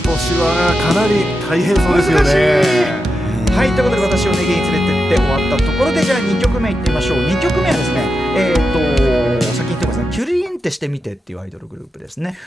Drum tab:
CC |x---------------|----------------|----------------|
SD |----o-------o---|----o-------o---|----o-------o---|
FT |o--o----o-----o-|o--o----o-----o-|o--o----o-----o-|
BD |o-------o-o-----|o-------o-o---o-|o-------o-o-----|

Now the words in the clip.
年はかなり大変そうですよ難しい。ね はいということで私をネギに連れてって終わったところでじゃあ2曲目いってみましょう。2曲目はですねえっ、と先に言ってますね「キュリリンってしてみて」っていうアイドルグループですね。